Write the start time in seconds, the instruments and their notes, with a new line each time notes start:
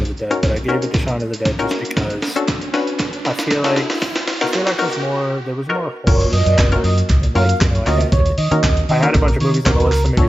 Already playing: riser
0.05 closed hi-hat, shaker
0.17 shaker
0.31 synth pluck C#4 D#4 F#4 A#4, closed hi-hat, shaker
0.43 kick, snare, closed hi-hat, shaker
0.56 closed hi-hat, shaker
0.68 synth pluck C#4 D#4 F#4 A#4, shaker
0.82 closed hi-hat, shaker
0.94 kick, snare, closed hi-hat, shaker
1.08 closed hi-hat, shaker
1.20 shaker
1.34 closed hi-hat, shaker
1.45 kick, snare, closed hi-hat, shaker
1.59 synth pluck C#4 D#4 F#4 A#4, closed hi-hat, shaker
1.71 snare, shaker
1.85 closed hi-hat, shaker
1.97 kick, snare, closed hi-hat, shaker
2.10 closed hi-hat, shaker
2.22 snare, shaker
2.36 synth pluck C#4 D4 F#4 A4, closed hi-hat, shaker
2.48 kick, snare, clap, closed hi-hat, shaker
2.61 closed hi-hat, shaker
2.73 synth pluck C#4 D4 F#4 B4, snare, shaker
2.87 closed hi-hat, shaker
2.99 kick, snare, clap, closed hi-hat, shaker
3.13 closed hi-hat, shaker
3.25 snare, shaker
3.39 snare, closed hi-hat, shaker
3.51 kick, snare, clap, closed hi-hat, shaker
3.64 synth pluck C#4 D4 F#4 A4, snare, closed hi-hat, shaker
3.76 snare, shaker
3.90 snare, closed hi-hat, shaker
4.02 kick, snare, closed hi-hat, shaker
4.15 snare, closed hi-hat, shaker
4.27 snare, open hi-hat, shaker
4.41 synth pluck B3 D#4 F#4 A#4, snare, closed hi-hat, shaker
4.53 snare, clap, closed hi-hat, shaker
4.67 snare, closed hi-hat, shaker
4.79 synth pluck B3 D#4 F#4 A#4, open hi-hat, shaker
4.93 closed hi-hat, shaker
5.69 synth pluck B3 D#4 F#4 A#4
6.07 fingered electric bass F#1, synth pluck A#3 C#4 F4 F#4 A#4, digital synth lead C#5, kick, closed hi-hat, crash, shaker
6.21 closed hi-hat, shaker
6.33 fingered electric bass F#2, digital synth lead D#5, open hi-hat, shaker
6.46 fingered electric bass F#2, closed hi-hat, shaker
6.58 fingered electric bass F#1, kick, snare, clap, closed hi-hat, shaker
6.72 synth pluck A#3 C#4 F4 F#4 A#4, closed hi-hat, shaker
6.84 fingered electric bass F#2, digital synth lead D#5, open hi-hat, shaker
6.98 closed hi-hat, shaker
7.09 fingered electric bass C#2, kick, clap, closed hi-hat, shaker
7.23 closed hi-hat, shaker
7.35 fingered electric bass F#2, synth pluck A#3 C#4 F4 F#4 A#4, digital synth lead F5, open hi-hat, shaker
7.49 closed hi-hat, shaker
7.61 fingered electric bass F#2, kick, snare, clap, closed hi-hat, shaker
7.75 closed hi-hat, shaker
7.86 fingered electric bass D2, synth pluck A#3 C#4 F4 F#4 A#4, digital synth lead D#5, clap, open hi-hat, shaker
8.01 closed hi-hat, shaker
8.12 fingered electric bass D#2, digital synth lead C#5, kick, closed hi-hat, shaker
8.26 closed hi-hat, shaker
8.38 fingered electric bass D#3, digital synth lead D#5, open hi-hat, shaker
8.51 fingered electric bass D#3, synth pluck A#3 C#4 D#4 F#4 A#4, closed hi-hat, shaker
8.64 fingered electric bass D#2, kick, snare, clap, closed hi-hat, shaker
8.77 closed hi-hat, shaker
8.89 fingered electric bass D#3, digital synth lead D#5, open hi-hat, shaker
9.02 synth pluck A#3 C#4 D#4 F#4 A#4, closed hi-hat, shaker
9.14 fingered electric bass A#1, digital synth lead A#4, kick, clap, closed hi-hat, shaker
9.28 closed hi-hat, shaker
9.40 fingered electric bass D#3, digital synth lead C#5, open hi-hat, shaker
9.54 closed hi-hat, shaker
9.66 fingered electric bass D#2, synth pluck A#3 C#4 D#4 F#4 A#4, digital synth lead A#4, kick, snare, clap, closed hi-hat, shaker
9.80 closed hi-hat, shaker
9.92 fingered electric bass C#2, clap, open hi-hat, shaker
10.06 closed hi-hat, shaker
10.17 fingered electric bass D2, synth pluck A3 C#4 D4 F#4 A4, digital synth lead C#5, kick, closed hi-hat, shaker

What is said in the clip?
of the Dead, but I gave it to Shaun of the Dead just because I feel like I feel like there's more there was more horror there and like you know, I had I had a bunch of movies on the list that maybe